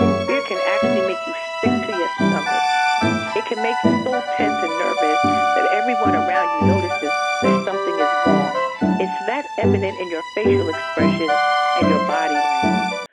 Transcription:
0.00 0.09 C#4 medium
0.00 0.09 F#4 medium
0.00 0.22 C#5 medium
0.00 0.22 E5 medium
0.00 1.05 C#6 medium
0.27 0.40 A#4 medium
0.27 0.39 C#5 medium
0.55 1.06 C#5 medium
0.55 1.96 E5 medium
0.82 0.91 B2 medium
0.82 0.91 D3 medium
0.82 0.91 A3 medium
0.82 0.91 B3 medium
0.82 0.92 F#4 medium
1.10 2.15 B5 medium
1.65 1.73 B2 medium
1.65 1.73 D3 medium
1.65 1.74 A3 medium
1.65 1.74 B3 medium
1.65 1.74 F#4 medium
1.92 2.16 G5 medium
1.92 2.16 B5 medium
2.18 2.28 C3 medium
2.18 2.28 E3 medium
2.18 2.28 G3 medium
2.18 2.29 D4 medium
2.18 2.29 E4 medium
2.18 2.44 G5 medium
2.18 2.44 B5 medium
2.18 3.28 D6 medium
2.46 2.97 F#5 medium
2.46 3.02 A5 loud
3.01 3.10 A2 medium
3.01 3.10 E3 medium
3.01 3.11 A3 medium
3.01 3.11 B3 medium
3.01 3.11 E4 medium
3.01 3.26 E5 medium
3.01 3.29 G5 medium
3.27 3.40 E5 medium
3.27 3.40 A5 medium
3.27 4.39 B5 medium
3.57 3.82 F#5 medium
3.57 3.82 A5 medium
3.83 3.92 A2 medium
3.83 3.93 E3 medium
3.83 3.93 A3 medium
3.83 3.93 B3 medium
3.83 3.93 E4 medium
3.83 3.96 B4 medium
3.83 3.96 D5 medium
4.12 4.18 D5 medium
4.12 4.18 F#5 medium
4.17 4.25 G5 medium
4.27 4.64 D5 medium
4.27 4.64 F#5 medium
4.38 4.48 D3 medium
4.38 4.48 A3 medium
4.38 4.48 D4 medium
4.38 4.48 F#4 medium
4.38 6.32 D6 medium
4.68 4.93 B4 medium
4.68 4.93 D5 medium
4.97 6.30 D5 medium
4.97 6.38 F#5 medium
5.23 5.31 D3 medium
5.23 5.32 A3 medium
5.23 5.32 D4 medium
5.23 5.32 F#4 medium
6.05 6.14 D3 medium
6.05 6.14 A3 medium
6.05 6.14 D4 medium
6.05 6.15 F#4 medium
6.34 6.85 D5 medium
6.34 6.85 A5 medium
6.60 6.69 G2 medium
6.60 6.69 A2 medium
6.60 6.70 D3 medium
6.60 6.69 G3 medium
6.60 6.70 B3 medium
6.60 6.70 G4 medium
6.60 7.67 D6 medium
6.90 6.95 D5 medium
6.90 6.96 F#5 medium
6.94 7.01 G5 medium
7.04 7.41 D5 medium
7.04 7.42 F#5 medium
7.42 7.52 C3 medium
7.42 7.52 E3 medium
7.42 7.52 G3 medium
7.42 7.52 D4 medium
7.42 7.52 E4 medium
7.42 7.56 C5 medium
7.42 7.57 E5 medium
7.70 7.97 G4 medium
7.70 7.96 D5 medium
7.70 8.76 B5 medium
7.97 8.49 D5 medium
7.97 8.50 F#5 medium
8.26 8.35 C3 medium
8.26 8.35 E3 medium
8.26 8.35 G3 medium
8.26 8.35 D4 medium
8.26 8.36 E4 medium
8.54 8.66 C5 soft
8.54 8.67 E5 medium
8.80 8.90 D3 medium
8.80 8.90 F#3 medium
8.80 8.90 A3 medium
8.80 8.90 D4 medium
8.80 8.91 E4 medium
8.80 9.32 F#5 medium
8.80 9.90 A5 medium
8.80 9.33 A5 medium
9.62 9.71 G2 medium
9.62 9.71 B2 medium
9.62 9.71 D3 medium
9.62 9.72 G3 medium
9.62 9.72 B3 medium
9.62 9.72 G4 medium
9.90 10.45 B5 medium
10.44 10.53 G2 medium
10.44 10.54 B2 medium
10.44 10.54 D3 medium
10.44 10.54 G3 medium
10.44 10.54 B3 medium
10.44 10.54 G4 medium
10.44 10.97 B5 medium
10.73 10.98 E5 medium
10.73 10.98 G5 medium
10.98 11.08 C3 medium
10.98 11.08 E3 medium
10.98 11.09 G3 medium
10.98 11.09 D4 medium
10.98 11.09 E4 medium
10.98 11.14 E5 medium
10.98 11.12 G5 medium
10.98 12.05 C6 medium
11.28 11.79 D5 medium
11.28 11.78 F#5 medium
11.81 11.90 D3 medium
11.81 11.90 F#3 medium
11.81 11.90 A3 medium
11.81 11.90 D4 medium
11.81 11.91 E4 medium
11.81 12.08 C5 medium
11.81 12.07 E5 medium
12.10 12.35 D5 medium
12.10 12.34 F#5 medium
12.10 13.06 D6 medium
12.35 12.87 F#5 medium
12.35 12.86 A5 medium
12.62 12.72 D3 medium
12.62 12.72 F#3 medium
12.62 12.72 A3 medium
12.62 12.72 D4 medium
12.62 12.72 E4 medium
12.91 13.04 B4 medium
12.91 13.03 D5 medium

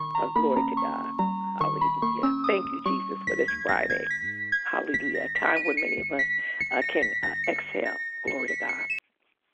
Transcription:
0.00 0.34 D#1 loud
0.00 0.98 D#3 loud
0.00 0.10 C#6 loud
0.15 0.31 A#5 medium
0.35 0.56 D#1 loud
0.35 1.40 A#3 loud
0.35 0.52 B5 medium
0.56 1.16 G1 loud
0.56 1.61 C#4 medium
0.56 0.73 A#5 medium
0.77 1.16 C#6 medium
1.19 2.23 G3 medium
1.19 1.58 A#5 medium
1.61 2.61 D#1 loud
1.61 2.65 D#3 loud
1.61 1.77 C#6 loud
1.81 1.98 B5 medium
2.02 3.06 A#3 medium
2.02 2.19 C#6 medium
2.23 3.27 C#4 medium
2.23 2.40 E6 medium
2.44 2.83 D#6 medium
2.65 3.25 D#1 loud
2.85 3.27 G3 medium
2.85 3.02 C#6 medium
3.27 3.50 G#1 loud
3.27 3.44 B6 loud
3.48 3.60 D#2 loud
3.48 3.65 G#6 medium
3.59 3.68 G#1 loud
3.69 3.89 B1 loud
3.69 3.85 A#6 medium
3.90 4.22 G#1 loud
3.90 4.06 G#6 medium
4.10 4.50 B6 medium
4.21 4.51 G#2 loud
4.52 4.91 G#6 medium
4.94 5.54 G#1 loud
4.94 5.11 B6 loud
5.15 5.31 A#6 medium
5.36 5.52 B6 medium
5.56 5.73 D#7 medium
5.77 6.16 C#7 medium
5.98 6.38 G#1 loud
6.19 6.58 B6 medium
6.60 7.01 D#1 loud
6.60 6.77 C#7 loud
6.82 6.98 A#6 medium
7.02 7.22 D#1 loud
7.02 7.19 B6 medium
7.23 7.83 G1 loud
7.23 7.40 A#6 medium
7.44 7.83 C#7 medium
7.86 8.25 A#6 medium
8.27 8.99 D#1 loud
8.27 8.44 C#7 loud
8.48 8.65 B6 medium
8.69 8.86 C#7 medium
8.90 8.99 E7 medium

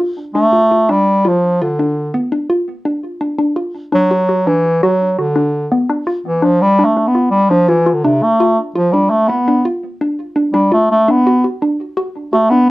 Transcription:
0.00 0.13 F4 medium
0.35 0.92 A3 loud
0.35 0.49 D4 medium
0.53 0.67 F4 medium
0.72 0.85 F4 medium
0.89 1.29 G3 medium
0.89 1.17 D4 medium
1.25 1.63 F3 medium
1.25 1.53 F4 medium
1.61 2.15 D3 medium
1.61 1.75 F4 medium
1.79 2.07 D4 medium
2.14 2.28 B3 medium
2.32 2.46 D4 medium
2.50 2.78 F4 medium
2.85 3.14 D4 medium
3.21 3.35 D4 medium
3.38 3.53 D4 medium
3.56 3.71 F4 medium
3.92 4.49 F#3 loud
3.92 4.07 D4 medium
4.11 4.25 F#4 medium
4.29 4.43 F#4 medium
4.47 4.82 E3 medium
4.47 4.75 D4 medium
4.83 5.16 F#3 medium
4.83 5.11 F#4 medium
5.18 5.69 D3 medium
5.18 5.33 F#4 medium
5.36 5.64 D4 medium
5.71 5.86 B3 medium
5.89 6.04 D4 medium
6.07 6.36 F4 medium
6.27 6.45 E3 medium
6.42 6.63 F3 medium
6.42 6.71 D4 medium
6.62 6.86 G3 medium
6.79 6.93 D4 medium
6.85 7.09 A3 medium
6.97 7.11 D4 medium
7.07 7.30 B3 medium
7.15 7.29 F4 medium
7.30 7.51 G3 medium
7.49 7.70 F3 medium
7.49 7.65 D4 medium
7.68 7.95 E3 medium
7.68 7.83 F4 medium
7.86 8.00 F4 medium
7.93 8.05 D3 medium
8.04 8.25 C3 medium
8.04 8.33 D4 medium
8.23 8.59 A3 loud
8.40 8.69 F4 medium
8.76 8.94 F3 medium
8.76 8.90 F4 medium
8.93 9.12 G3 medium
8.93 9.22 D4 medium
9.11 9.30 A3 loud
9.28 9.65 B3 medium
9.28 9.44 B3 medium
9.48 9.62 D4 medium
9.65 9.94 F4 medium
10.01 10.30 D4 medium
10.36 10.51 D4 medium
10.53 10.71 G3 medium
10.53 10.69 D4 medium
10.71 10.90 A3 medium
10.71 10.86 F4 medium
10.91 11.11 A3 loud
11.08 11.45 B3 medium
11.08 11.23 D4 medium
11.26 11.41 F#4 medium
11.44 11.59 F#4 medium
11.62 11.91 D4 medium
11.97 12.26 F#4 medium
12.33 12.52 A3 medium
12.33 12.48 F#4 medium
12.50 12.69 B3 medium
12.50 12.71 D4 medium

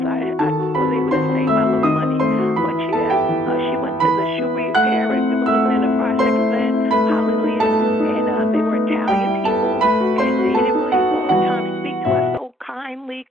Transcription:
0.00 0.37 E3 soft
0.00 0.13 C4 soft
0.00 0.32 E4 soft
0.00 0.38 F#5 medium
0.22 0.39 F#4 soft
0.39 1.10 D#3 soft
0.39 0.73 A4 soft
0.39 0.75 A5 medium
0.58 0.87 F#4 soft
0.75 1.04 C4 soft
0.75 1.09 B4 soft
0.75 1.11 B5 medium
0.95 1.23 F#4 soft
1.11 1.82 D#3 soft
1.11 1.46 C5 medium
1.11 1.47 C6 medium
1.29 1.59 C4 soft
1.47 1.77 A3 soft
1.47 1.82 E5 medium
1.47 1.84 E6 medium
1.66 1.95 F#4 soft
1.83 2.54 D#3 soft
1.83 2.18 D#5 soft
1.83 2.20 D#6 medium
2.02 2.31 C4 soft
2.20 2.49 A3 soft
2.20 2.54 C5 soft
2.20 2.56 C6 medium
2.39 2.56 F#4 soft
2.56 3.27 E3 soft
2.56 2.91 B4 soft
2.56 2.93 B5 medium
2.75 3.03 E4 soft
2.93 3.22 B3 soft
2.93 3.10 A4 medium
2.93 3.11 A5 medium
3.10 3.40 E4 soft
3.10 3.97 G4 medium
3.10 4.01 G5 medium
3.29 4.00 E3 soft
3.46 3.75 B3 soft
3.64 3.93 E4 soft
3.84 4.12 B3 soft
4.00 4.73 E3 soft
4.00 4.71 B4 medium
4.00 4.74 B5 medium
4.19 4.49 E4 soft
4.38 4.67 B3 soft
4.56 4.74 E4 soft
4.75 5.46 A3 medium
4.75 5.43 F#5 medium
4.75 5.47 F#6 medium
4.92 5.21 E4 soft
5.09 5.39 C4 soft
5.29 5.58 E4 soft
5.46 6.18 A3 medium
5.46 6.16 E5 medium
5.46 6.19 E6 medium
5.66 5.94 C4 soft
5.83 6.12 E4 soft
6.02 6.30 C4 soft
6.19 6.89 A3 medium
6.19 6.87 C5 medium
6.19 6.91 C6 medium
6.38 6.66 E4 soft
6.56 6.84 C4 soft
6.74 6.91 E4 soft
6.91 7.59 A3 medium
6.91 7.59 B4 medium
6.91 7.63 B5 medium
7.09 7.38 D#4 soft
7.26 7.55 B3 soft
7.44 7.73 D#4 soft
7.60 8.34 A3 soft
7.60 8.31 A4 medium
7.60 8.34 A5 medium
7.81 8.10 B3 soft
8.00 8.29 D#4 soft
8.17 8.46 B3 soft
8.36 9.06 A3 soft
8.54 8.83 D#4 medium
8.72 9.01 B3 soft
8.90 9.08 D#4 soft
9.08 9.80 G3 medium
9.08 9.43 G4 medium
9.08 9.44 G5 medium
9.27 9.56 E4 soft
9.45 9.75 B3 soft
9.45 9.80 A4 medium
9.45 9.82 A5 medium
9.64 9.82 E4 soft
9.81 10.53 A3 medium
9.81 10.16 B4 medium
9.81 10.18 B5 medium
10.01 10.30 F#4 soft
10.18 10.48 C4 soft
10.18 10.53 C5 medium
10.18 10.55 C6 medium
10.39 10.56 F#4 soft
10.55 10.91 B3 medium
10.55 10.90 A4 medium
10.55 10.92 A5 medium
10.75 11.04 D#4 soft
10.92 11.22 B3 soft
10.92 11.27 F#4 medium
10.92 11.27 F#5 medium
11.11 11.30 D#4 soft
11.29 11.82 E3 soft
11.29 11.90 G3 soft
11.29 11.90 B3 soft
11.29 12.01 F#4 soft
11.29 12.04 F#5 medium
12.05 12.38 B2 soft
12.05 12.38 E4 soft
12.05 12.38 E5 soft

